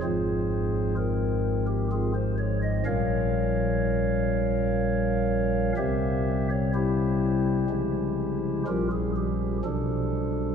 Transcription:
0.03 2.82 G#1 medium
0.03 2.82 G#2 medium
0.03 2.82 F3 medium
0.03 2.82 G#3 medium
0.03 1.90 C4 medium
0.03 0.95 F4 medium
0.03 0.95 G#4 medium
0.03 0.95 C5 loud
0.97 1.66 A#4 loud
1.67 1.87 G4 loud
1.92 2.12 C4 medium
1.92 2.12 F4 medium
1.92 2.12 G#4 loud
2.15 2.35 C5 loud
2.38 2.59 C#5 loud
2.63 2.83 D#5 loud
2.86 5.73 A#1 medium
2.86 5.73 A#2 medium
2.86 5.73 G3 medium
2.86 5.73 C#4 medium
2.86 5.73 A#4 loud
2.86 5.73 C#5 loud
2.86 5.72 F5 loud
5.77 7.66 C2 medium
5.77 7.66 C3 medium
5.77 7.66 G3 medium
5.77 7.66 C4 medium
5.77 6.48 G4 loud
5.77 6.48 C5 loud
5.77 6.48 E5 loud
6.50 6.71 C#5 loud
6.74 8.63 E4 loud
6.74 8.63 G4 loud
6.74 8.63 C5 loud
7.70 8.64 C#3 medium
7.70 8.64 F3 medium
7.70 8.64 G#3 medium
7.70 8.64 C#4 medium
8.67 9.62 A#1 medium
8.67 9.62 A#2 medium
8.67 9.62 F3 medium
8.67 9.62 G3 medium
8.67 9.62 C#4 medium
8.67 8.88 F4 loud
8.67 8.88 G4 loud
8.67 8.88 A#4 loud
8.92 9.12 G#4 loud
9.16 9.58 G4 loud
9.64 10.55 B1 medium
9.64 10.55 B2 medium
9.64 10.55 F3 medium
9.64 10.55 G3 medium
9.64 10.55 D4 medium
9.64 10.55 A4 loud

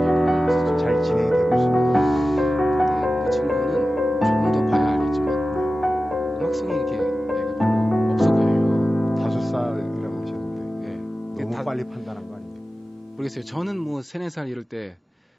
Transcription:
0.00 1.90 E2 medium
0.00 1.96 D4 soft
0.00 0.07 F#4 medium
0.00 0.18 B4 medium
0.00 0.28 F#5 medium
0.07 0.39 F#4 medium
0.28 0.59 F#5 medium
0.48 0.80 B4 medium
0.67 0.88 A4 soft
0.88 1.21 B4 soft
1.10 1.30 A4 soft
1.31 1.65 B4 medium
1.51 1.85 B2 soft
1.51 1.85 F#5 medium
1.74 1.94 F#4 medium
1.95 4.70 D2 medium
1.95 2.28 F#5 medium
2.16 2.50 F#4 soft
2.38 2.72 C5 soft
2.59 2.94 F#4 medium
2.80 3.17 F#5 soft
3.03 3.40 C5 soft
3.26 3.50 B4 soft
3.50 3.88 C5 soft
3.74 3.98 B4 soft
3.97 4.37 C5 soft
4.21 4.62 A2 soft
4.21 4.62 A5 medium
4.45 4.88 F#4 soft
4.72 8.16 D2 soft
4.72 5.16 F#5 medium
5.00 5.44 F#4 soft
5.27 5.72 C5 soft
5.56 6.00 F#4 soft
5.83 6.28 F#5 soft
6.11 6.57 C5 soft
6.41 6.70 B4 soft
6.70 7.17 C5 soft
6.99 7.29 B4 soft
7.29 7.79 C5 soft
7.60 8.09 A2 soft
7.60 8.09 A5 soft
7.91 8.21 F#4 soft
8.20 12.81 A2 soft
8.20 12.81 E3 soft
8.20 12.81 C4 soft
8.20 12.81 E4 soft
8.20 12.81 G4 soft
8.20 12.82 A4 soft

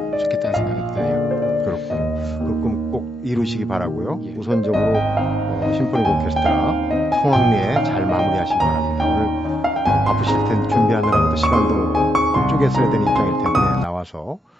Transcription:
0.00 0.51 D#3 soft
0.00 0.51 G#3 soft
0.00 0.51 G#4 soft
0.00 0.13 D#5 medium
0.13 0.44 D5 medium
0.44 0.55 D#5 medium
0.54 0.97 A#1 soft
0.54 0.97 F5 medium
0.97 1.88 D3 soft
0.97 1.88 A#3 soft
0.97 1.88 G#4 soft
0.97 1.32 D5 medium
1.31 1.43 C5 medium
1.42 1.90 D5 medium
1.90 2.38 D#2 soft
1.90 4.30 D#5 medium
2.40 3.32 D#3 soft
2.40 3.32 A#3 soft
2.40 3.32 G4 soft
3.36 3.81 A#2 soft
3.82 4.72 D#3 soft
3.82 4.72 A#3 soft
3.82 4.72 G4 soft
4.51 4.64 C5 medium
4.64 4.75 D5 soft
4.73 5.17 G#1 medium
4.73 4.96 D#5 medium
4.94 5.18 G5 medium
5.17 5.59 D#3 soft
5.17 5.59 C4 soft
5.17 5.59 D#4 soft
5.17 5.62 F5 medium
5.62 6.02 D#3 soft
5.62 6.02 C4 soft
5.62 6.03 D#4 soft
5.62 5.95 D#5 medium
5.95 6.06 G5 medium
6.05 6.46 D#2 medium
6.05 6.36 G#5 medium
6.36 6.47 G5 medium
6.46 6.87 D#3 soft
6.46 6.87 C4 soft
6.46 6.87 D#4 soft
6.46 6.90 F5 medium
6.91 7.31 D#3 soft
6.91 7.31 C4 soft
6.91 7.31 D#4 soft
6.91 7.13 D#5 medium
7.12 7.27 G#5 medium
7.28 7.35 G#5 medium
7.33 7.76 A#1 medium
7.33 7.76 G5 medium
7.76 8.16 D#3 soft
7.76 8.16 C#4 soft
7.76 8.16 D#4 soft
7.76 8.09 F5 medium
8.09 8.20 D#5 medium
8.19 8.58 D#3 soft
8.19 8.58 C#4 soft
8.19 8.58 D#4 soft
8.19 8.51 G5 medium
8.50 8.61 G#5 medium
8.60 9.01 D#2 medium
8.60 9.01 A#5 loud
9.00 9.41 D#3 soft
9.00 9.41 C#4 soft
9.00 9.41 D#4 soft
9.00 9.44 G5 medium
9.45 9.83 D#3 soft
9.45 9.83 C#4 soft
9.45 9.84 D#4 soft
9.64 9.76 F5 medium
9.76 9.87 G5 medium
9.86 10.27 G#1 medium
9.86 10.07 G#5 medium
10.06 10.28 C6 medium
10.27 10.69 D#3 soft
10.27 10.69 C4 soft
10.27 10.69 G#4 soft
10.27 10.72 A#5 medium
10.72 11.10 D#3 soft
10.72 11.10 C4 soft
10.72 11.11 G#4 soft
10.72 11.03 G#5 medium
11.03 11.14 C6 medium
11.12 11.53 D#2 medium
11.12 11.44 D#6 loud
11.43 11.54 C#6 loud
11.53 11.92 D#3 soft
11.53 11.92 C4 soft
11.53 11.93 G#4 medium
11.53 11.95 C6 medium
11.95 12.32 D#3 soft
11.95 12.33 C4 soft
11.95 12.33 G#4 soft
11.95 12.16 G#5 medium
12.15 12.36 C#6 loud
12.34 12.75 C2 medium
12.34 12.75 C6 medium
12.75 13.13 D#3 soft
12.75 13.13 C4 soft
12.75 13.13 G#4 medium
12.75 13.06 A#5 medium
13.07 13.17 G#5 medium
13.15 13.52 D#3 soft
13.15 13.52 C4 soft
13.15 13.53 G#4 medium
13.15 13.46 C6 medium
13.46 13.56 C#6 medium
13.55 13.84 C2 medium
13.55 13.84 D#6 loud

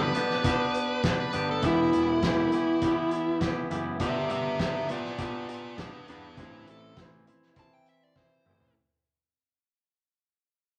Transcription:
0.00 0.12 G1 medium
0.00 0.15 B3 medium
0.00 0.14 D4 medium
0.00 0.16 G4 medium
0.00 1.16 B4 medium
0.15 0.44 B3 medium
0.15 0.44 D4 medium
0.15 0.46 G4 medium
0.15 closed hi-hat medium
0.30 snare soft
0.44 1.03 B3 medium
0.44 1.03 D4 medium
0.44 1.04 G4 loud
0.44 kick loud
0.44 closed hi-hat medium
0.74 closed hi-hat medium
1.03 1.33 B3 medium
1.03 1.32 D4 medium
1.03 1.34 G4 medium
1.03 kick loud
1.03 snare loud
1.03 closed hi-hat medium
1.20 1.48 B4 medium
1.33 1.61 G1 medium
1.33 1.63 B3 medium
1.33 1.61 D4 medium
1.33 1.64 G4 medium
1.33 closed hi-hat medium
1.51 1.64 A4 medium
1.62 1.90 E1 medium
1.62 2.22 E3 medium
1.62 2.24 B3 medium
1.62 2.24 E4 loud
1.62 3.38 E4 medium
1.62 2.25 G4 medium
1.62 kick loud
1.62 closed hi-hat medium
1.93 2.21 E1 medium
1.93 closed hi-hat medium
2.22 2.49 E1 medium
2.22 2.51 E3 medium
2.22 2.53 B3 medium
2.22 2.53 E4 medium
2.22 2.54 G4 medium
2.22 kick loud
2.22 snare loud
2.22 closed hi-hat medium
2.52 2.81 E3 medium
2.52 2.81 B3 medium
2.52 2.82 E4 medium
2.52 2.83 G4 medium
2.52 closed hi-hat medium
2.81 3.39 E3 medium
2.81 3.40 B3 loud
2.81 3.41 E4 medium
2.81 3.42 G4 loud
2.81 kick loud
2.81 closed hi-hat medium
3.11 closed hi-hat medium
3.40 3.69 E3 medium
3.40 3.70 B3 medium
3.40 3.70 E4 medium
3.40 3.70 G4 medium
3.40 kick loud
3.40 snare medium
3.40 closed hi-hat medium
3.70 3.97 F#1 medium
3.70 3.98 E3 medium
3.70 3.98 B3 medium
3.70 3.99 E4 medium
3.70 3.99 G4 medium
3.70 closed hi-hat medium
4.00 4.27 G1 loud
4.00 4.58 B3 medium
4.00 4.58 D4 medium
4.00 4.59 G4 medium
4.00 4.30 G4 medium
4.00 4.30 E5 loud
4.00 kick loud
4.00 closed hi-hat medium
4.29 4.57 G1 medium
4.29 4.58 G4 medium
4.29 4.59 E5 medium
4.29 closed hi-hat medium
4.59 4.86 G1 medium
4.59 4.88 B3 medium
4.59 4.89 D4 medium
4.59 4.90 G4 medium
4.59 4.87 G4 medium
4.59 4.89 E5 medium
4.59 kick loud
4.59 snare loud
4.59 closed hi-hat medium
4.89 5.17 B3 medium
4.89 5.17 D4 medium
4.89 5.17 F4 medium
4.89 5.18 G4 medium
4.89 5.19 D5 medium
4.89 closed hi-hat medium
5.04 snare soft
5.18 5.76 B3 loud
5.18 5.77 D4 loud
5.18 5.47 F4 medium
5.18 5.78 G4 medium
5.18 5.48 D5 medium
5.18 kick loud
5.18 closed hi-hat medium
5.49 5.76 F4 medium
5.49 5.78 D5 medium
5.49 closed hi-hat medium
5.77 6.07 B3 medium
5.77 6.08 D4 medium
5.77 6.06 D4 medium
5.77 6.09 G4 medium
5.77 6.08 B4 medium
5.77 kick medium
5.77 snare loud
5.77 closed hi-hat medium
6.07 6.35 E2 medium
6.07 6.36 B3 medium
6.07 6.36 D4 medium
6.07 6.37 G4 medium
6.07 6.38 B4 medium
6.07 closed hi-hat medium
6.37 6.65 A1 medium
6.37 6.96 E3 medium
6.37 6.96 C4 medium
6.37 6.66 D4 medium
6.37 6.97 E4 loud
6.37 6.67 B4 medium
6.37 kick loud
6.37 closed hi-hat medium
6.67 6.94 A1 medium
6.67 6.98 A4 medium
6.67 closed hi-hat soft
6.97 7.24 A1 medium
6.97 7.26 E3 medium
6.97 7.27 C4 medium
6.97 7.28 E4 medium
6.97 kick loud
6.97 snare medium
6.97 closed hi-hat medium
7.27 7.55 E3 medium
7.27 7.55 C4 medium
7.27 7.56 E4 medium
7.27 closed hi-hat medium
7.43 snare soft
7.56 8.14 E3 medium
7.56 8.15 C4 loud
7.56 8.16 E4 medium
7.56 7.74 A5 loud
7.56 kick loud
7.56 closed hi-hat medium
7.74 7.87 G5 medium
7.86 8.04 E5 medium
7.86 closed hi-hat medium
8.04 8.17 D5 medium
8.16 8.44 E3 medium
8.16 8.45 C4 medium
8.16 8.45 E4 medium
8.16 8.74 C5 medium
8.16 kick loud
8.16 snare soft
8.45 8.73 A1 medium
8.45 8.73 E3 medium
8.45 8.74 C4 medium
8.45 8.74 E4 medium
8.45 mid tom medium
8.60 floor tom medium

